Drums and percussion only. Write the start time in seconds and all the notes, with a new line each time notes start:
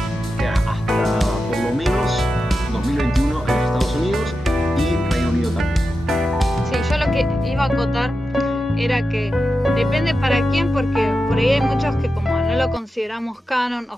0.23 closed hi-hat, tambourine
0.40 floor tom
0.55 kick, closed hi-hat, tambourine
0.89 closed hi-hat
1.05 snare, closed hi-hat
1.21 kick, snare, closed hi-hat, tambourine
1.53 closed hi-hat, tambourine
1.86 kick, closed hi-hat, tambourine
2.03 closed hi-hat
2.18 closed hi-hat, floor tom, tambourine
2.51 kick, snare, closed hi-hat, tambourine
2.83 closed hi-hat, tambourine
3.00 floor tom
3.15 kick, closed hi-hat, tambourine
3.49 closed hi-hat
3.80 kick, snare, closed hi-hat, tambourine
4.14 closed hi-hat, tambourine
4.46 kick, closed hi-hat, tambourine
4.78 closed hi-hat, floor tom, tambourine
5.11 kick, snare, closed hi-hat, tambourine
5.44 closed hi-hat, tambourine
5.60 floor tom
5.76 kick, closed hi-hat, tambourine
6.09 closed hi-hat
6.41 kick, snare, tambourine
6.58 high tom
6.74 mid tom, tambourine
6.90 floor tom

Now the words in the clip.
eh, hasta por lo menos 2021 en los Estados Unidos y Reino Unido también. Sí, yo lo que iba a acotar era que depende para quién, porque por ahí hay muchos que como no lo consideramos canon o